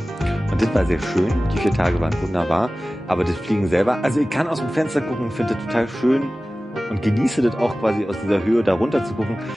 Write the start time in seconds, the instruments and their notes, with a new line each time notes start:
Already playing: synth keys D#3 G3 A#3 C#4 F4 G4, kora C#4 D#4 A#4
0.07 kora A#3 G4, shaker
0.20 fingered electric bass G#1, synth keys D#3 G3 G#3 C4 G4, alto saxophone F4, finger snap, kick, cross-stick, shaker
0.35 kora C#4 A#4
0.48 kora D#4 C5, shaker
0.61 synth keys D#3 G3 G#3 C4 G4, alto saxophone D#4, finger snap, cross-stick, shaker
0.75 kora D#4 C5, kick, shaker
1.02 kora C#4 A#4, alto saxophone F4, finger snap, cross-stick, open hi-hat, shaker
1.16 kora C4 G#4, finger snap, cross-stick, shaker
1.29 synth keys D#3 G3 G#3 A#3 F4, kora D#4 C5, kick, shaker
1.37 synth keys C4
1.44 fingered electric bass G#1
1.56 kora C4 G#4, alto saxophone G4, finger snap, cross-stick, shaker
1.71 fingered electric bass C2, mid tom, shaker
1.84 fingered electric bass G#2, kick, clap, shaker
2.12 fingered electric bass G#1, kora C#4 A#4, alto saxophone G#4, finger snap, cross-stick, mid tom, open hi-hat, shaker
2.26 shaker
2.37 analog synth pad C3 G#3 D#4 F4, synth keys D#3 G#3 C4, kora C4 G#4, alto saxophone C5
2.42 synth keys F4
2.67 kora C#4 A#4
2.81 alto saxophone G#4
3.08 kora D#4 C5
3.21 alto saxophone G#4
3.35 kora C#4 A#4
3.49 alto saxophone G#4
3.76 kora C4 G#4
3.90 alto saxophone D#4
4.03 kora D#4 C5
4.30 kora D#4 C5
4.55 synth keys D#3 G#3 C4, kora C4 G#4, alto saxophone F4
4.60 synth keys E4
4.66 synth keys F4
4.85 kora C#4 A#4
4.99 alto saxophone D#4
5.12 kora D#4 C5
5.39 kora D#4 C5, alto saxophone F4
5.54 kora C#4 A#4
5.67 alto saxophone D#4
5.94 kora C4 G#4
6.08 alto saxophone D#4
6.19 synth keys D#3 G#3 C4 F4, kora D#4 C5
6.73 analog synth pad C#3 A#3 D#4 G4, synth keys D#3 A#3 C#4, kora A#3 G4, alto saxophone A#4
6.78 synth keys F#4
6.84 synth keys G4
7.03 kora C#4 A#4
7.17 alto saxophone G4
7.44 kora F4 C#5
7.58 alto saxophone G4
7.72 kora D#4 C5
7.85 alto saxophone G4
8.12 kora C#4 A#4
8.27 alto saxophone D#4
8.39 kora G4 C#5
8.67 kora F4 C#5
8.91 analog synth pad C3 G#3 D#4, synth keys D#3 G#3 C4, kora C4 G#4, alto saxophone F4
8.96 synth keys G4
9.21 kora C#4 A#4
9.36 alto saxophone D#4
9.48 kora D#4 C5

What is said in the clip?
Und das war sehr schön. Die vier Tage waren wunderbar. Aber das Fliegen selber, also ich kann aus dem Fenster gucken, finde das total schön und genieße das auch quasi aus dieser Höhe da runter zu gucken.